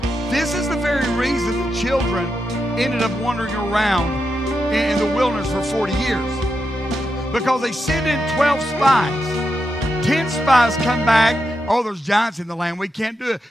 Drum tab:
CC |x-------|--------|--------|
HH |-xxxxxxx|xxxxxxxx|xxxxxxxx|
SD |--o---o-|--o---o-|--o---o-|
BD |o---o---|o--ooo--|o---o---|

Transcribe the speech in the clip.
This is the very reason the children ended up wandering around in the wilderness for 40 years. Because they sent in 12 spies. 10 spies come back, oh, there's giants in the land, we can't do it.